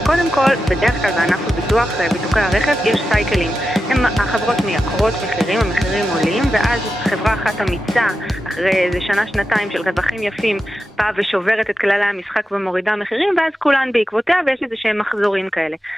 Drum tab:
CC |x-x-x-x-x-x-x-x-|x-x-x-x-x-x-x-x-|x-x-x-x-x-x-x-x-|x-x-x-x-x-x-x-x-|
HH |----------------|----------------|----------------|----------------|
SD |----o------oo--o|----o------oo--o|----o------oo--o|----o------oo--o|
BD |o-----o-o-----o-|o-----o-o-----o-|o-----o-o-----o-|o-----o-o-----o-|

CC |x---------------|----------------|----------------|----------------|
HH |--x-x-x-x-x-x-x-|x-x-x-x-x-x-x-x-|x-x-x-x-x-x-x-x-|x-x-x-x-x-x-x-x-|
SD |----o-------o---|----o-------o---|----o-------o---|----o-------o---|
BD |o-----o---o-----|o-----o---o-----|o-----o---o-----|o-----o---o-----|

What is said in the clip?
קודם כל, בדרך כלל בענף הביטוח, ביטוחי הרכב, יש סייקלים. הם, החברות מייקרות מחירים, המחירים עולים, ואז חברה אחת אמיצה, אחרי איזה שנה-שנתיים של רווחים יפים, באה ושוברת את כללי המשחק ומורידה מחירים, ואז כולן בעקבותיה, ויש איזה שהם מחזורים כאלה.